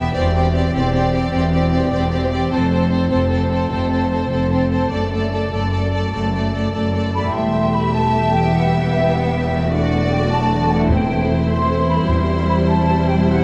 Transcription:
Already playing: harp E2 B2 B3 B4 E5 G5, viola section B3, violin section G4 E5
0.14 double bass section E1, cello section E2, harp E2, viola section C4, violin section G4 D5
0.36 viola section C4, harp C4, violin section G4 D5
0.54 viola section C4, violin section G4 D5, harp D5
0.73 double bass section E1, cello section E2, viola section C4, violin section G4 D5, harp C5
0.92 viola section C4, violin section G4 D5, harp G5
1.12 viola section C4, violin section G4 D5, harp C5
1.32 double bass section E1, cello section E2, harp E2, viola section C4, violin section G4 D5
1.52 viola section C4, harp C4, violin section G4 D5
1.73 viola section C4, violin section G4 D5, harp D5
1.92 double bass section E1, cello section E2, viola section C4, violin section G4 D5, harp C5
2.10 viola section C4, violin section G4 D5, harp G5
2.31 viola section C4, violin section G4 D5, harp C5
2.51 double bass section F1, harp F2, cello section F2, viola section C4, violin section A4 C5
2.71 harp C4, viola section C4, violin section A4 C5
2.90 viola section C4, violin section A4 C5, harp C5
3.10 double bass section F1, cello section F2, viola section C4, violin section A4 C5, harp A4
3.29 viola section C4, violin section A4 C5, harp A5
3.50 viola section C4, violin section A4 C5, harp C5
3.70 double bass section F1, cello section F2, harp C3, viola section C4, violin section A4 C5
3.90 harp C4, viola section C4, violin section A4 C5
4.10 viola section C4, violin section A4 C5, harp C5
4.30 double bass section F1, cello section F2, viola section C4, harp A4, violin section A4 C5
4.51 viola section C4, violin section A4 C5, harp A5
4.71 viola section C4, violin section A4 C5, harp C5
4.92 double bass section F#1, cello section F#2, harp F#2, viola section A3, violin section A4 D5
5.12 viola section A3, harp A3, violin section A4 D5
5.32 viola section A3, violin section A4 D5, harp D5
5.51 double bass section F#1, cello section F#2, viola section A3, violin section A4 D5, harp A4
5.72 viola section A3, violin section A4 D5, harp A5
5.93 viola section A3, harp A4, violin section A4 D5
6.13 double bass section F#1, harp F#2, cello section F#2, viola section A3, violin section A4 D5
6.33 harp A3, viola section A3, violin section A4 D5
6.53 viola section A3, violin section A4 D5, harp D5
6.73 double bass section F#1, cello section F#2, viola section A3, violin section A4 D5, harp A4
6.93 viola section A3, violin section A4 D5, harp A5
7.13 viola section A3, violin section A4 D5, harp A4, flute section B5
7.18 harp E2
7.22 harp A3
7.27 harp G4
7.31 double bass section E1, cello section E2, trombone section G3 A3, viola section A3, violin section G4, harp E5, flute section C6
7.36 violin section E5
7.74 flute section B5
7.93 trombone section G3 A3, flute section A5
8.32 harp E2, flute section G5
8.39 harp B3
8.44 harp G4
8.49 harp E5, flute section F#5
8.54 trombone section G3 B3, viola section B3
8.93 flute section E5
9.14 flute section F#5
9.32 flute section E5
9.54 harp E2
9.58 harp A3
9.63 harp F#4
9.68 harp D5
9.72 trombone section F#3 D4, viola section A3, violin section F#4 D5, flute section F#5
10.11 flute section G5
10.30 trombone section F#3 D4, flute section A5
10.70 harp E2, flute section F#5
10.76 harp A3
10.81 harp E4
10.86 trombone section E3, violin section E4, harp C5, flute section G5
10.90 timpani E2, trombone section C4, violin section C5
11.49 trombone section E3 C4, flute section C6
11.89 harp E2, flute section B5
11.96 harp G3
12.00 harp E4
12.05 double bass section E1, cello section E2, timpani E2, viola section G3, trombone section G3, harp C5, flute section C6
12.10 trombone section C4
12.49 flute section B5
12.68 flute section A5
13.08 flute section G5
13.27 flute section F#5

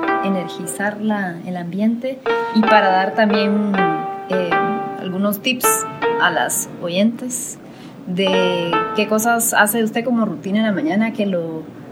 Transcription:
Already playing: koto D4 E4
0.03 shamisen G3
0.08 koto G4
2.26 shamisen A#3, koto A#4
2.63 shamisen G3
2.67 koto A4
2.82 shamisen A3
3.30 shamisen A3 A#3
3.74 shamisen G3, koto G4
4.32 shamisen A3
4.51 shamisen G3, koto G4
5.64 shamisen A3, koto A4
6.02 shamisen A#3, koto A#4
8.27 shamisen D4
8.33 shamisen A#3, koto A#4
8.73 shamisen A3, koto A4

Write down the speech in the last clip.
energizar la, el ambiente y para dar también eh, algunos tips a las oyentes de qué cosas hace usted como rutina en la mañana que lo,